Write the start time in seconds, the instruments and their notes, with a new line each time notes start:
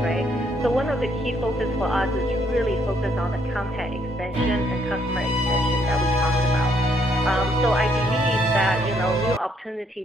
Already playing: double bass section A1, synth drone A1, cello section A2, viola section B3, french horn section B3 G#4, glass harmonica D#4 B4 G#5, violin section G#4 D#5
0.22 marimba A3
0.59 synth drone A1, double bass section A1, marimba A2, cello section A2, french horn section C4 A4, viola section C4, glass harmonica C4 E4 B5, violin section B4 E5
0.97 marimba A3
1.35 marimba A2
1.71 marimba A2
2.10 marimba A2
2.47 marimba A2
2.85 marimba A3
3.22 marimba A2
3.59 marimba A2
3.97 marimba A3
4.35 synth drone B1, double bass section B1, marimba B2, cello section B2, violin section D#4 B4 B5 D6 D#6, glass harmonica D#4 B4 B5
4.72 marimba B2
5.09 marimba B2, violin section B5
5.46 marimba B2, celesta G#5
5.85 marimba B2, viola section D#5, violin section G#5
6.22 marimba B2, viola section D#5
6.60 marimba B2, viola section D#5, violin section F#5
6.97 marimba B2
7.35 marimba B2, viola section B4
7.72 marimba B2, viola section D#5, violin section G#5, celesta D#6
8.10 double bass section A1, synth drone A1, marimba A2, cello section A2, violin section E4 C5 A5, glass harmonica E4 C5 A5, viola section E5
8.47 marimba A2
8.85 marimba A2, viola section C5, violin section E5
9.23 marimba A2